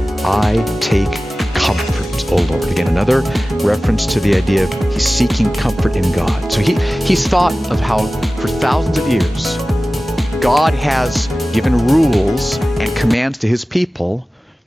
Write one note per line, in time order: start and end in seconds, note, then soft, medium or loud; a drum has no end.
0.00 0.25 D2 loud
0.00 1.85 D3 medium
0.00 1.85 A3 medium
0.00 0.53 C#4 medium
0.00 0.53 D4 medium
0.00 0.54 F#4 medium
0.00 3.80 B4 medium
0.00 1.85 F#5 medium
0.08 0.14 G#4 medium
0.08 closed hi-hat medium
0.18 0.27 C#5 medium
0.18 open hi-hat loud
0.18 ride medium
0.18 shaker medium
0.33 0.39 D2 loud
0.33 0.36 G#4 loud
0.33 closed hi-hat medium
0.33 shaker soft
0.42 0.48 A5 medium
0.42 kick loud
0.42 snare loud
0.42 ride medium
0.42 shaker soft
0.56 0.89 C#4 medium
0.56 0.89 D4 medium
0.56 0.89 F#4 medium
0.56 0.63 E5 medium
0.56 closed hi-hat soft
0.67 0.75 A1 loud
0.67 0.76 A4 medium
0.67 open hi-hat medium
0.67 ride medium
0.67 shaker medium
0.81 0.88 G#4 medium
0.81 finger snap medium
0.81 closed hi-hat medium
0.81 shaker soft
0.90 1.50 C#4 loud
0.90 1.51 D4 medium
0.90 1.52 F#4 loud
0.90 1.00 C#5 medium
0.90 kick loud
0.90 ride medium
0.90 reverse cymbal medium
0.90 shaker soft
1.06 1.12 A1 medium
1.06 1.09 G#4 loud
1.06 kick medium
1.06 closed hi-hat soft
1.16 1.21 A5 medium
1.16 finger snap medium
1.16 open hi-hat loud
1.16 ride medium
1.16 shaker medium
1.30 1.36 E5 medium
1.30 closed hi-hat medium
1.30 shaker soft
1.40 1.49 A4 medium
1.40 kick loud
1.40 snare loud
1.40 clap loud
1.40 ride medium
1.40 shaker soft
1.54 1.83 D2 medium
1.54 1.68 C#4 medium
1.54 1.68 D4 medium
1.54 1.69 F#4 medium
1.54 1.61 G#4 medium
1.54 closed hi-hat medium
1.64 1.74 C#5 medium
1.64 open hi-hat medium
1.64 ride medium
1.64 shaker medium
1.79 1.83 G#4 medium
1.79 clap medium
1.79 closed hi-hat medium
1.79 shaker soft
1.88 2.20 A1 loud
1.88 13.14 A3 medium
1.88 2.48 B3 medium
1.88 2.49 C#4 medium
1.88 5.51 C#4 medium
1.88 2.49 G#4 medium
1.88 1.98 A4 medium
1.88 7.46 G#5 medium
1.88 kick loud
1.88 crash medium
1.88 ride medium
1.88 shaker soft
2.03 2.09 G#4 medium
2.03 closed hi-hat medium
2.13 2.22 C#5 medium
2.13 open hi-hat loud
2.13 ride medium
2.13 high conga medium
2.13 low conga medium
2.13 shaker medium
2.28 2.34 A1 loud
2.28 2.37 A4 medium
2.28 closed hi-hat medium
2.28 shaker soft
2.37 2.43 A5 medium
2.37 kick loud
2.37 snare loud
2.37 ride medium
2.37 shaker soft
2.51 2.84 B3 medium
2.51 2.84 C#4 medium
2.51 2.84 G#4 medium
2.51 2.58 E5 medium
2.51 closed hi-hat soft
2.62 2.70 E1 medium
2.62 2.71 A4 medium
2.62 open hi-hat medium
2.62 ride medium
2.62 shaker medium
2.76 2.83 G#4 medium
2.76 finger snap medium
2.76 closed hi-hat medium
2.76 high conga medium
2.76 shaker soft
2.85 3.46 B3 loud
2.85 3.46 C#4 medium
2.85 3.47 G#4 loud
2.85 2.96 C#5 medium
2.85 kick loud
2.85 ride medium
2.85 shaker soft
3.01 3.30 A1 loud
3.01 3.10 A4 medium
3.01 closed hi-hat soft
3.11 3.16 A5 medium
3.11 open hi-hat loud
3.11 ride medium
3.11 shaker medium
3.25 3.31 E5 medium
3.25 closed hi-hat medium
3.25 low conga medium
3.25 shaker soft
3.35 3.44 A4 medium
3.35 kick loud
3.35 snare loud
3.35 ride medium
3.35 shaker soft
3.49 3.79 E2 medium
3.49 3.63 B3 medium
3.49 3.64 C#4 medium
3.49 3.56 G#4 medium
3.49 3.64 G#4 medium
3.49 closed hi-hat medium
3.49 high conga medium
3.59 3.69 C#5 medium
3.59 open hi-hat medium
3.59 ride medium
3.59 shaker medium
3.74 3.83 A4 medium
3.74 closed hi-hat medium
3.74 shaker soft
3.83 4.15 A1 loud
3.83 4.43 B3 medium
3.83 4.44 C#4 medium
3.83 4.44 G#4 medium
3.83 5.53 C#5 medium
3.83 3.89 A5 medium
3.83 kick loud
3.83 ride medium
3.83 shaker soft
3.98 4.05 E5 medium
3.98 closed hi-hat medium
4.08 4.17 A4 medium
4.08 open hi-hat loud
4.08 ride medium
4.08 high conga loud
4.08 low conga medium
4.08 shaker medium
4.23 4.29 A1 loud
4.23 4.29 G#4 medium
4.23 closed hi-hat medium
4.23 shaker soft
4.33 4.42 C#5 medium
4.33 kick loud
4.33 snare loud
4.33 ride medium
4.33 shaker soft
4.47 4.79 B3 medium
4.47 4.79 C#4 medium
4.47 4.79 G#4 medium
4.47 4.56 A4 medium
4.47 closed hi-hat soft
4.57 4.65 E1 loud
4.57 4.63 A5 medium
4.57 open hi-hat loud
4.57 ride medium
4.57 shaker medium
4.72 4.78 E5 medium
4.72 finger snap medium
4.72 closed hi-hat medium
4.72 high conga medium
4.72 low conga medium
4.72 shaker soft
4.80 5.41 B3 loud
4.80 5.41 C#4 medium
4.80 5.42 G#4 loud
4.80 4.91 A4 medium
4.80 kick loud
4.80 ride medium
4.80 shaker soft
4.96 5.25 A1 loud
4.96 5.02 G#4 medium
4.96 kick medium
4.96 closed hi-hat soft
5.06 5.15 C#5 medium
5.06 finger snap medium
5.06 open hi-hat loud
5.06 ride medium
5.06 shaker medium
5.20 5.30 A4 medium
5.20 closed hi-hat medium
5.20 shaker soft
5.30 5.36 A5 medium
5.30 kick loud
5.30 snare loud
5.30 ride medium
5.30 shaker soft
5.44 5.74 F#1 medium
5.44 5.53 B3 medium
5.44 5.53 C#4 medium
5.44 5.54 G#4 medium
5.44 5.51 E5 medium
5.44 closed hi-hat medium
5.44 high conga loud
5.44 low conga loud
5.54 9.41 E4 medium
5.54 5.64 A4 medium
5.54 13.14 B4 medium
5.54 finger snap medium
5.54 open hi-hat medium
5.54 ride medium
5.54 shaker medium
5.69 5.75 G#4 medium
5.69 closed hi-hat medium
5.69 shaker soft
5.78 6.10 F#1 loud
5.78 6.38 A3 medium
5.78 6.39 B3 medium
5.78 6.39 E4 medium
5.78 6.39 G#4 medium
5.78 5.88 C#5 medium
5.78 kick loud
5.78 ride medium
5.78 shaker soft
5.93 6.03 A4 medium
5.93 closed hi-hat medium
6.03 6.09 A5 medium
6.03 open hi-hat loud
6.03 ride medium
6.03 high conga loud
6.03 low conga medium
6.03 shaker medium
6.18 6.24 F#1 loud
6.18 6.24 E5 medium
6.18 closed hi-hat medium
6.18 shaker soft
6.28 6.37 A4 medium
6.28 kick loud
6.28 snare loud
6.28 ride medium
6.28 shaker soft
6.42 6.74 A3 medium
6.42 6.74 B3 medium
6.42 6.74 E4 medium
6.42 6.48 G#4 medium
6.42 6.74 G#4 medium
6.42 closed hi-hat soft
6.52 6.60 E1 medium
6.52 6.61 C#5 medium
6.52 open hi-hat loud
6.52 ride medium
6.52 shaker medium
6.67 6.76 A4 medium
6.67 finger snap medium
6.67 closed hi-hat medium
6.67 high conga medium
6.67 shaker soft
6.75 7.36 A3 loud
6.75 7.36 B3 medium
6.75 7.37 E4 medium
6.75 7.37 G#4 loud
6.75 6.82 A5 medium
6.75 kick loud
6.75 ride medium
6.75 shaker soft
6.91 7.20 F#1 loud
6.91 6.97 E5 medium
6.91 closed hi-hat soft
7.01 7.10 A4 medium
7.01 open hi-hat loud
7.01 ride medium
7.01 shaker medium
7.15 7.22 G#4 medium
7.15 closed hi-hat medium
7.15 low conga medium
7.15 shaker soft
7.25 7.35 C#5 medium
7.25 kick loud
7.25 snare loud
7.25 ride medium
7.25 shaker soft
7.39 7.69 C#2 medium
7.39 7.53 A3 medium
7.39 7.54 B3 medium
7.39 7.54 E4 medium
7.39 7.54 G#4 medium
7.39 7.49 A4 medium
7.39 closed hi-hat medium
7.39 high conga medium
7.49 9.43 F#5 loud
7.49 7.55 A5 medium
7.49 open hi-hat loud
7.49 ride medium
7.49 shaker medium
7.64 7.70 E5 medium
7.64 closed hi-hat medium
7.64 shaker soft
7.73 8.05 F#1 loud
7.73 8.33 A3 medium
7.73 8.34 B3 medium
7.73 8.34 E4 medium
7.73 8.35 G#4 medium
7.73 7.83 A4 medium
7.73 kick loud
7.73 ride medium
7.73 shaker soft
7.89 7.95 G#4 medium
7.89 closed hi-hat medium
7.98 8.08 C#5 medium
7.98 open hi-hat loud
7.98 ride medium
7.98 high conga loud
7.98 low conga medium
7.98 shaker medium
8.13 8.20 F#1 loud
8.13 8.22 A4 medium
8.13 closed hi-hat medium
8.13 shaker soft
8.23 8.28 A5 medium
8.23 kick loud
8.23 snare loud
8.23 ride medium
8.23 shaker soft
8.37 8.69 A3 medium
8.37 8.69 B3 medium
8.37 8.69 E4 medium
8.37 8.70 G#4 medium
8.37 8.44 E5 medium
8.37 closed hi-hat soft
8.47 8.55 E1 medium
8.47 8.56 A4 medium
8.47 open hi-hat loud
8.47 ride medium
8.47 shaker medium
8.62 8.68 G#4 medium
8.62 finger snap medium
8.62 closed hi-hat medium
8.62 high conga medium
8.62 low conga medium
8.62 shaker soft
8.71 8.94 A3 loud
8.71 8.94 B3 medium
8.71 8.94 E4 medium
8.71 8.94 G#4 loud
8.71 8.81 C#5 medium
8.71 kick loud
8.71 ride medium
8.71 shaker soft
8.86 9.15 F#1 loud
8.86 8.95 A4 medium
8.86 kick medium
8.86 closed hi-hat soft
8.95 9.21 A3 medium
8.95 9.21 B3 medium
8.95 9.21 E4 medium
8.95 9.21 B4 medium
8.95 9.05 E5 medium
8.95 finger snap medium
8.95 open hi-hat loud
8.95 ride medium
8.95 shaker medium
9.11 9.17 G#4 medium
9.11 closed hi-hat medium
9.11 shaker soft
9.20 9.26 A4 medium
9.20 kick loud
9.20 snare loud
9.20 ride medium
9.20 shaker soft
9.35 9.64 A1 medium
9.35 9.41 G#4 medium
9.35 closed hi-hat medium
9.35 high conga medium
9.35 low conga medium
9.44 9.67 B3 medium
9.44 13.14 C#4 medium
9.44 9.67 C#4 medium
9.44 9.67 B4 loud
9.44 9.59 E5 loud
9.44 13.14 G#5 medium
9.44 finger snap medium
9.44 open hi-hat loud
9.44 ride medium
9.44 shaker medium
9.59 9.65 C#5 loud
9.59 closed hi-hat medium
9.59 shaker soft
9.68 10.00 A1 loud
9.68 10.28 B3 medium
9.68 10.29 C#4 medium
9.68 10.30 G#4 medium
9.68 9.78 A4 medium
9.68 kick loud
9.68 ride medium
9.68 shaker soft
9.84 9.90 G#4 medium
9.84 closed hi-hat medium
9.93 9.99 A4 medium
9.93 open hi-hat loud
9.93 ride medium
9.93 high conga loud
9.93 low conga medium
9.93 shaker medium
10.08 10.15 A1 loud
10.08 10.17 A4 medium
10.08 closed hi-hat medium
10.08 shaker soft
10.18 10.23 A5 medium
10.18 kick loud
10.18 snare loud
10.18 ride medium
10.18 shaker soft
10.32 10.64 B3 medium
10.32 10.64 C#4 medium
10.32 10.65 G#4 medium
10.32 10.39 E5 medium
10.32 closed hi-hat soft
10.42 10.50 E1 loud
10.42 10.52 A4 medium
10.42 open hi-hat medium
10.42 ride medium
10.42 shaker medium
10.57 10.63 G#4 medium
10.57 finger snap medium
10.57 closed hi-hat medium
10.57 high conga medium
10.57 shaker soft
10.66 11.26 B3 loud
10.66 11.27 C#4 medium
10.66 11.27 G#4 loud
10.66 10.72 A4 medium
10.66 kick loud
10.66 ride medium
10.66 shaker soft
10.81 11.10 A1 loud
10.81 10.91 A4 medium
10.81 closed hi-hat soft
10.91 10.97 A5 medium
10.91 open hi-hat loud
10.91 ride medium
10.91 shaker medium
11.06 11.12 E5 medium
11.06 closed hi-hat medium
11.06 low conga medium
11.06 shaker soft
11.15 11.25 A4 medium
11.15 kick loud
11.15 snare loud
11.15 ride medium
11.15 shaker soft
11.30 11.59 E2 medium
11.30 11.44 B3 medium
11.30 11.44 C#4 medium
11.30 11.36 G#4 medium
11.30 11.44 G#4 medium
11.30 closed hi-hat medium
11.30 high conga medium
11.40 11.46 A4 medium
11.40 open hi-hat medium
11.40 ride medium
11.40 shaker medium
11.54 11.64 A4 medium
11.54 closed hi-hat medium
11.54 shaker soft
11.63 11.95 A1 loud
11.63 12.24 B3 medium
11.63 12.24 C#4 medium
11.63 12.25 G#4 medium
11.63 11.70 A5 medium
11.63 kick loud
11.63 ride medium
11.63 shaker soft
11.79 11.85 E5 medium
11.79 closed hi-hat medium
11.88 11.98 A4 medium
11.88 open hi-hat loud
11.88 ride medium
11.88 high conga medium
11.88 low conga medium
11.88 shaker medium
12.03 12.10 A1 loud
12.03 12.10 G#4 medium
12.03 closed hi-hat medium
12.03 shaker soft
12.13 12.19 A4 medium
12.13 kick loud
12.13 snare loud
12.13 ride medium
12.13 shaker soft
12.27 12.59 B3 medium
12.27 12.60 C#4 medium
12.27 12.60 G#4 medium
12.27 12.37 A4 medium
12.27 closed hi-hat soft
12.37 12.46 E1 loud
12.37 12.43 A5 medium
12.37 open hi-hat medium
12.37 ride medium
12.37 shaker medium
12.52 12.58 E5 medium
12.52 finger snap medium
12.52 closed hi-hat medium
12.52 high conga medium
12.52 low conga medium
12.52 shaker soft
12.61 13.14 B3 loud
12.61 13.14 C#4 medium
12.61 13.14 G#4 loud
12.61 12.71 A4 medium
12.61 kick loud
12.61 ride medium
12.61 shaker soft
12.76 13.05 A1 loud
12.76 12.83 G#4 medium
12.76 kick medium
12.76 closed hi-hat soft
12.86 12.92 A4 medium
12.86 finger snap medium
12.86 open hi-hat loud
12.86 ride medium
12.86 shaker medium
13.01 13.10 A4 medium
13.01 closed hi-hat medium
13.01 shaker soft
13.10 13.14 A5 medium
13.10 kick loud
13.10 snare loud
13.10 ride medium
13.10 shaker soft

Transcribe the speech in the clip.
I take comfort, O Lord. Again, another reference to the idea of he's seeking comfort in God. So he, he's thought of how for thousands of years, God has given rules and commands to his people